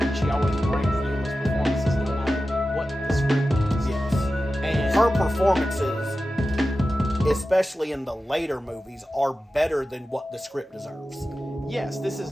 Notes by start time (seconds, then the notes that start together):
Already playing: C#2 C#3 G#3 E4 G#6
0.01 finger snap, snare, closed hi-hat
0.22 C#2 E6, kick, closed hi-hat
0.32 closed hi-hat
0.42 C#2, kick, closed hi-hat
0.48 closed hi-hat
0.53 closed hi-hat
0.58 closed hi-hat
0.63 C#2 C#6, kick, closed hi-hat
0.73 cross-stick
0.83 C#2 D#5 E6, kick, closed hi-hat
1.04 F#6
1.24 G#6, closed hi-hat
1.45 C#2 E5, kick, closed hi-hat
1.66 finger snap, snare, closed hi-hat
1.86 C#2 F#6, kick, closed hi-hat
2.06 C#5 E6, closed hi-hat
2.27 D#5 F#6, finger snap, snare, closed hi-hat
2.48 E5 E6, closed hi-hat
2.68 F#6
2.89 G#6, closed hi-hat
3.09 C#3, kick, closed hi-hat
3.30 finger snap, snare, closed hi-hat
3.51 G#2 E6, kick, closed hi-hat
3.56 closed hi-hat
3.61 closed hi-hat
3.66 closed hi-hat
3.71 C#2, kick, closed hi-hat
3.91 D#5 C#6, open hi-hat
4.12 C#2 G#3 E4 C#5 E6, kick, closed hi-hat
4.32 F#6
4.54 G#6, closed hi-hat
4.74 C#2 E5, kick, closed hi-hat
4.94 finger snap, snare, closed hi-hat
5.15 C#2 F#6, kick, closed hi-hat
5.35 C#5 E6, closed hi-hat
5.56 D#5 F#6, finger snap, snare, closed hi-hat
5.76 G#2 C#5 E6, closed hi-hat
5.97 F#6
6.18 G#6, closed hi-hat
6.38 C#2, kick, closed hi-hat, open hi-hat
6.43 closed hi-hat
6.49 closed hi-hat
6.54 closed hi-hat
6.59 finger snap, snare, closed hi-hat
6.79 C#2 E6, kick, closed hi-hat
6.90 closed hi-hat
7.00 C#2, kick, closed hi-hat
7.05 closed hi-hat
7.10 closed hi-hat
7.15 closed hi-hat
7.20 C#2 C#6, kick, closed hi-hat
7.31 cross-stick
7.41 E5
7.62 F#5
7.82 G#5
8.44 F#5
8.64 E5
8.84 F#5
9.05 E5
9.26 F#5
9.47 G#5
10.08 E5
10.49 C#5
10.70 C#3 G#3 E4 E5, riser
10.90 F#5
11.11 G#5
11.73 F#5
11.93 E5
12.14 F#5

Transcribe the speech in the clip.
and she always brings A-list performances no matter what the script is. Yes. And Her performances, especially in the later movies, are better than what the script deserves. Yes, this is